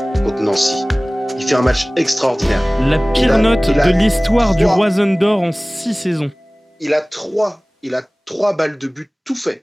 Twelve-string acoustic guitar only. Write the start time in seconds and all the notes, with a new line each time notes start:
Already playing: C3 G3 G4
0.15 G3
1.67 G4
2.40 E2 B2
2.44 E3 G3 D4
2.49 G4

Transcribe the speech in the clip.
contre Nancy? Il fait un match extraordinaire. La pire il a- note il de l'histoire du Roison d'Or en six saisons. Il a trois, il a trois balles de but tout fait.